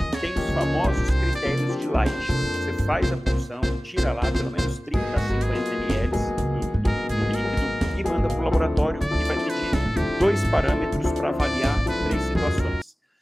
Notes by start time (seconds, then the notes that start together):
Already playing: D#5
0.00 D#2
0.13 C#5, snare, closed hi-hat
0.24 muted upright bass stroke
0.36 D#3 F3 A#3 C#4 D#4 G4, closed hi-hat
0.48 C#2
0.61 F3 A#3 C#4 D#4 G#4, closed hi-hat
0.84 C2 F3 A#3 C4 D4 G4, kick, closed hi-hat
0.97 A#1
1.08 C2 C5, kick, closed hi-hat
1.33 D5, closed hi-hat
1.45 C3 F3 A#3 C4 D4 A#4
1.58 closed hi-hat
1.69 F3 A#3 C4 D4 G4
1.82 closed hi-hat
1.94 C2
2.05 C5, snare, closed hi-hat
2.18 muted upright bass stroke
2.29 C3 F3 A#3 C4 D4 A4, closed hi-hat
2.42 F2
2.54 closed hi-hat
2.79 G2, closed hi-hat
2.91 A#1
3.01 C2 A#3 C4 F4 C5, kick, snare
3.26 C2 A#3 C4 F4 C5, kick, snare
3.62 C2 A#3 C4 F4 C5, kick, snare
3.97 C2 A#3 C4 F4 C5, kick, snare
4.22 C2 A#3 C4 F4 C5, kick, snare
4.34 C2 A#3 C4 F4 C5, kick, snare
4.57 C2 A#3 C4 F4 C5, kick, snare
4.93 G#1 F#3 A#3 B3 D#4 G#4, kick, crash
5.05 muted upright bass stroke
5.16 G#2 F#4, closed hi-hat
5.29 G#1 F#3 A#3 B3 D#4 B4
5.41 G#4, closed hi-hat
5.53 F#3 A#3 B3 D#4 F4, snare
5.66 closed hi-hat
5.78 muted upright bass stroke
5.89 F#1, snare, closed hi-hat
6.02 D#2
6.12 G#1 F#3 A#3 B3 D#4 G#4, closed hi-hat
6.28 muted upright bass stroke
6.38 C#2, closed hi-hat
6.62 D#2, closed hi-hat
6.74 G#2
6.84 G#1 F#3 A#3 B3 D#4 G#4 A#4, kick, closed hi-hat
6.98 muted upright bass stroke
7.09 G#2 G#4, closed hi-hat
7.21 G#1 F#3 A#3 B3 D#4 G#4
7.33 A#4, closed hi-hat
7.44 F#3 A#3 B3 D#4 G#4
7.57 kick, closed hi-hat
7.81 D#2, snare, closed hi-hat
7.93 D#2
8.04 F#3 A#3 B3 D#4 G#4 D#5, muted upright bass stroke, closed hi-hat
8.18 G#1
8.29 B1 F5, closed hi-hat
8.51 D2 F3 C4 D4 E4 A4 G5, kick, closed hi-hat
8.77 D2, kick, closed hi-hat
8.90 muted upright bass stroke
9.01 D3 D5, closed hi-hat
9.11 D2 F3 C4 D4 E4 A4
9.25 closed hi-hat
9.36 F3 C4 D4 E4 A4, snare
9.49 B4, closed hi-hat
9.62 muted upright bass stroke
9.73 C2 A4, snare, closed hi-hat
9.86 A1
9.96 D2 F3 C4 D4 E4 G4 A4, closed hi-hat
10.09 muted upright bass stroke
10.20 G2 A4, closed hi-hat
10.44 A1, closed hi-hat
10.57 D3
10.67 D2 F3 C4 D4 E4 A4, kick, closed hi-hat
10.82 muted upright bass stroke
10.92 D3, closed hi-hat
11.04 D2 F3 C4 D4 E4 A4
11.16 closed hi-hat
11.28 F3 C4 D4 E4 C5
11.40 D5, kick, closed hi-hat
11.64 A1, snare, closed hi-hat
11.77 A1
11.86 F3 C4 D4 E4 A4 B4, muted upright bass stroke, closed hi-hat
12.01 D2
12.11 C2 A4, closed hi-hat
12.34 D#2 F#3 C#4 D#4 F4 G#4 A#4, high tom
12.47 floor tom
12.58 D#2 A#4, kick, closed hi-hat
12.73 muted upright bass stroke